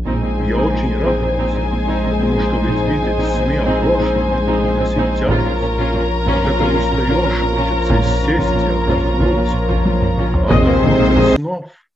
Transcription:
0.06 sub bass A#1, double bass section A#1, cello section A#2, analog synth pad G#3 D#4 G#4 C5, viola section C4 D#4, violin section C5 G#5, taiko
0.23 cello section A#2, viola section C4 D#4
0.39 cello section A#2, viola section C4
0.56 cello section A#2, viola section C4 D#4
0.72 cello section A#2, viola section C4 D#4
1.05 cello section A#2, viola section C4 D#4
1.21 cello section A#2, viola section C4 D#4
1.37 cello section A#2, viola section C4 D#4
1.54 cello section A#2, viola section C4 D#4
1.70 cello section A#2, viola section C4
1.87 cello section A#2, viola section C4 D#4
2.03 cello section A#2, viola section C4 D#4
2.20 cello section A#2, viola section C4
2.36 cello section A#2, viola section C4 D#4
2.68 double bass section A#1, cello section A#2, viola section C4 D#4
2.85 cello section A#2, viola section C4 D#4
3.01 cello section A#2, viola section C4
3.17 cello section A#2, viola section C4 D#4
3.33 cello section A#2, viola section C4 D#4
3.66 cello section A#2, viola section C4 D#4
3.82 cello section A#2, viola section C4 D#4
3.98 cello section A#2, viola section C4 D#4
4.14 cello section A#2, viola section C4 D#4
4.30 cello section A#2, viola section C4
4.47 cello section A#2, viola section C4 D#4
4.63 cello section A#2, viola section C4 D#4
4.80 cello section A#2, viola section C4
4.96 cello section A#2, viola section C4 D#4
5.28 sub bass A#1, double bass section A#1, cello section A#2, analog synth pad F3 F4 A#4 C#5, viola section C#4 F4, violin section A#4 A#5, taiko
5.45 cello section A#2, viola section C#4 F4
5.61 cello section A#2, viola section C#4
5.78 cello section A#2, viola section C#4 F4
5.94 cello section A#2, viola section C#4 F4
6.26 cello section A#2, viola section C#4 F4, taiko
6.43 cello section A#2, viola section C#4 F4
6.59 cello section A#2, viola section C#4 F4
6.76 cello section A#2, viola section C#4 F4
6.91 cello section A#2, viola section C#4
7.08 cello section A#2, viola section C#4 F4
7.24 cello section A#2, viola section C#4 F4
7.40 cello section A#2, viola section C#4
7.56 cello section A#2, viola section C#4 F4
7.89 double bass section A#1, cello section A#2, viola section C#4 F4, taiko
8.06 cello section A#2, viola section C#4 F4
8.22 cello section A#2, viola section C#4
8.39 cello section A#2, viola section C#4 F4, taiko
8.55 cello section A#2, viola section C#4 F4
8.87 cello section A#2, viola section C#4 F4, taiko
9.04 cello section A#2, viola section C#4 F4
9.20 cello section A#2, viola section C#4 F4, taiko
9.36 cello section A#2, viola section C#4 F4
9.52 cello section A#2, viola section C#4
9.68 cello section A#2, viola section C#4 F4, taiko
9.85 cello section A#2, viola section C#4 F4, taiko high
10.01 cello section A#2, viola section C#4, taiko low-mid
10.18 cello section A#2, viola section C#4 F4, taiko mid
10.34 taiko low
10.50 sub bass A#1, tuba A#1, double bass section A#1, analog synth bass A#2, cello section C3, analog synth pad G#3 D#4 C5 D#5, french horn section G#3 D#4, duduk C4, viola section G#4 D#5, violin section C5 G#5, taiko, sub drop
10.66 double bass section A#1, analog synth bass A#3, viola section G#4 D#5
10.83 tuba A#1, double bass section A#1, analog synth bass A#2, viola section G#4 C5
10.99 double bass section A#1, analog synth bass A#3, viola section G#4 D#5
11.15 tuba A#1, double bass section A#1, analog synth bass A#2, viola section G#4 D#5, taiko
11.31 double bass section A#1, analog synth bass A#3, viola section G#4 D#5

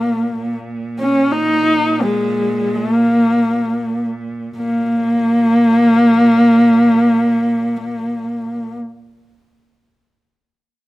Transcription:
Already playing: cello A#2, horsehead fiddle A#3
0.38 cello A#2
1.00 horsehead fiddle C#4
1.32 horsehead fiddle D#4
2.02 horsehead fiddle G#3
2.75 horsehead fiddle A3
2.93 horsehead fiddle A#3
4.56 cello A#2, horsehead fiddle A#3

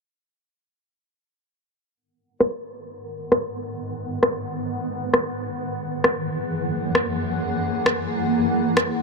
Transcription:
1.95 ambient pad G#2 D#3 B3 A#4 F#5
2.40 cross-stick
3.32 cross-stick
3.77 ambient pad B4
4.23 cross-stick
5.14 cross-stick
5.58 ambient pad F#2 E3 A#3 G#4 F#5
6.04 cross-stick
6.95 cross-stick
7.86 cross-stick
8.77 cross-stick

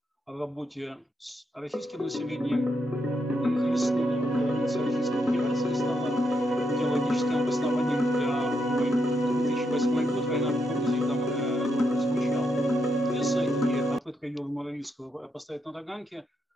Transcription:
1.74 ambient pad B2, kalimba B4, synth texture B4
1.97 ambient pad B3 C#5, kalimba F#4
2.03 ambient pad D3
2.14 kalimba D4
2.38 kalimba C#4, ambient pad F#4
2.52 kalimba B3
2.67 kalimba B4
2.93 kalimba F#4
3.04 kalimba D4
3.30 kalimba C#4
3.45 kalimba B3
3.56 kalimba B4
3.82 kalimba F#4
3.97 kalimba D4
4.23 kalimba C#4
4.34 kalimba B3
4.49 kalimba B4
4.75 kalimba F#4
4.87 kalimba D4
5.13 kalimba C#4
5.27 kalimba B3
5.39 kalimba B4
5.65 kalimba F#4
5.80 kalimba D4
6.06 kalimba C#4
6.17 kalimba B3
6.32 kalimba B4
6.58 kalimba F#4
6.67 kalimba D4, ambient pad B4
6.95 kalimba C#4
7.10 kalimba B3
7.21 kalimba B4
7.47 kalimba F#4
7.62 kalimba D4
7.88 kalimba C#4
8.00 kalimba B3
8.14 kalimba B4
8.40 kalimba F#4
8.52 kalimba D4
8.78 kalimba C#4
8.93 kalimba B3
9.04 kalimba B4
9.30 kalimba F#4
9.45 kalimba D4
9.71 kalimba C#4
9.82 kalimba B3
9.97 kalimba B4
10.08 kalimba B4, synth texture C#5
10.34 kalimba F#4
10.49 kalimba D4
10.75 kalimba C#4
10.87 kalimba B3
11.01 kalimba B4
11.07 ambient pad C#5
11.27 kalimba F#4
11.39 kalimba D4
11.65 kalimba C#4
11.79 kalimba B3
11.91 kalimba B4
12.17 kalimba F#4
12.32 kalimba D4
12.58 kalimba C#4
12.69 kalimba B3
12.84 kalimba B4
13.10 kalimba F#4
13.21 kalimba D4
13.48 kalimba C#4
13.62 kalimba B3
13.74 kalimba B4

